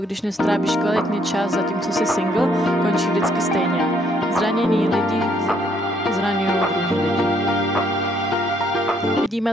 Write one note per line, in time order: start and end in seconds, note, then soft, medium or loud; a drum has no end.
0.39 2.34 F3 medium
0.39 2.34 A#3 medium
0.39 2.35 C4 medium
0.39 0.54 D#4 loud
0.39 4.89 D#4 medium
0.39 2.35 D#4 medium
0.39 4.89 F4 medium
0.39 0.54 F4 medium
0.39 2.35 G4 medium
0.39 0.55 A#4 loud
0.39 cabasa soft
0.55 cabasa soft
0.68 0.89 D#4 medium
0.68 0.90 F4 medium
0.68 0.90 A#4 medium
0.68 cabasa medium
0.83 cabasa soft
0.97 clap loud
0.97 cabasa soft
1.11 muted clean electric guitar stroke soft
1.11 cabasa soft
1.25 cabasa medium
1.40 cabasa soft
1.53 1.67 D#4 medium
1.53 1.68 F4 medium
1.53 1.68 A#4 medium
1.53 cabasa soft
1.68 cabasa soft
1.81 muted clean electric guitar stroke soft
1.81 cabasa medium
1.96 2.17 D#4 medium
1.96 2.17 F4 medium
1.96 2.17 A#4 medium
1.96 cabasa soft
2.10 clap loud
2.10 cabasa soft
2.25 cabasa soft
2.37 2.63 F3 medium
2.37 2.63 A#3 medium
2.37 2.63 C4 medium
2.37 2.63 D#4 medium
2.37 2.63 A4 loud
2.37 muted clean electric guitar stroke soft
2.37 cabasa medium
2.53 cabasa soft
2.65 4.61 F3 medium
2.65 4.61 A#3 medium
2.65 4.61 C4 medium
2.65 2.81 D#4 medium
2.65 4.61 D#4 medium
2.65 2.81 F4 medium
2.65 4.62 G4 medium
2.65 2.81 A#4 loud
2.65 cabasa soft
2.81 cabasa soft
2.94 3.16 D#4 medium
2.94 3.16 F4 medium
2.94 3.16 A#4 medium
2.94 cabasa medium
3.10 cabasa soft
3.23 clap loud
3.23 cabasa soft
3.37 muted clean electric guitar stroke soft
3.37 cabasa soft
3.51 3.65 G5 medium
3.51 cabasa medium
3.66 3.79 F5 medium
3.66 cabasa soft
3.79 3.94 D#4 medium
3.79 3.94 F4 medium
3.79 3.94 A#4 medium
3.79 4.19 G5 medium
3.79 cabasa soft
3.94 cabasa soft
4.08 muted clean electric guitar stroke soft
4.08 cabasa medium
4.22 4.43 D#4 medium
4.22 4.43 F4 medium
4.22 4.44 A#4 medium
4.22 4.35 F5 medium
4.22 cabasa soft
4.36 4.89 D5 medium
4.36 clap loud
4.36 cabasa soft
4.51 cabasa soft
4.64 4.89 F3 medium
4.64 4.89 A#3 medium
4.64 4.89 C4 medium
4.64 4.90 D#4 medium
4.64 4.90 A4 loud
4.64 muted clean electric guitar stroke soft
4.64 cabasa medium
4.79 cabasa soft
4.92 6.87 G2 medium
4.92 6.87 A#3 medium
4.92 6.87 D4 medium
4.92 5.07 F4 loud
4.92 6.88 F4 medium
4.92 5.07 G4 medium
4.92 9.13 G4 medium
4.92 5.07 A#4 loud
4.92 9.26 F5 medium
4.92 6.88 A5 medium
4.92 cabasa soft
5.08 cabasa soft
5.21 5.42 F4 medium
5.21 5.43 G4 medium
5.21 5.43 A#4 medium
5.21 cabasa medium
5.36 cabasa soft
5.49 clap loud
5.49 cabasa soft
5.64 muted clean electric guitar stroke soft
5.64 cabasa soft
5.78 cabasa medium
5.92 cabasa soft
6.06 6.20 F4 medium
6.06 6.20 G4 medium
6.06 6.21 A#4 medium
6.06 cabasa soft
6.21 cabasa soft
6.34 muted clean electric guitar stroke soft
6.34 cabasa medium
6.48 6.70 F4 medium
6.48 6.70 G4 medium
6.48 6.70 A#4 medium
6.48 cabasa soft
6.62 clap loud
6.62 cabasa soft
6.77 cabasa soft
6.90 7.16 G2 medium
6.90 7.16 A#3 medium
6.90 7.16 D4 medium
6.90 7.16 F4 medium
6.90 7.16 A#4 loud
6.90 muted clean electric guitar stroke soft
6.90 cabasa medium
7.06 cabasa soft
7.18 9.00 G2 medium
7.18 9.00 A#3 medium
7.18 9.01 D4 medium
7.18 7.33 F4 loud
7.18 9.01 F4 medium
7.18 7.34 G4 medium
7.18 7.34 A#4 loud
7.18 cabasa soft
7.34 cabasa soft
7.47 7.69 F4 medium
7.47 7.69 G4 medium
7.47 7.69 A#4 medium
7.47 cabasa medium
7.62 cabasa soft
7.76 clap loud
7.76 cabasa soft
7.90 muted clean electric guitar stroke soft
7.90 cabasa soft
8.04 cabasa medium
8.19 cabasa soft
8.32 8.47 F4 medium
8.32 8.47 G4 medium
8.32 8.47 A#4 medium
8.32 cabasa soft
8.47 cabasa soft
8.60 8.74 A#5 medium
8.60 muted clean electric guitar stroke soft
8.60 cabasa medium
8.74 8.96 F4 medium
8.74 8.96 G4 medium
8.74 8.96 A#4 medium
8.74 8.88 G5 medium
8.74 cabasa soft
8.89 9.02 F5 medium
8.89 clap loud
8.89 cabasa soft
9.03 9.14 G2 medium
9.03 9.14 A#3 medium
9.03 9.14 D4 medium
9.03 9.14 F4 medium
9.03 9.14 A4 medium
9.03 9.16 F5 medium
9.03 cabasa soft
9.16 9.26 C4 medium
9.16 9.26 D4 medium
9.16 9.26 F4 medium
9.16 9.26 G4 medium
9.16 9.26 C5 medium
9.16 9.26 D5 medium
9.16 cabasa medium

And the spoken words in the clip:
když nestrávíš kvalitně čas zatímco jsi single, končí vždycky stejně. Zranění lidi zraňují druhý lidi. Vidíme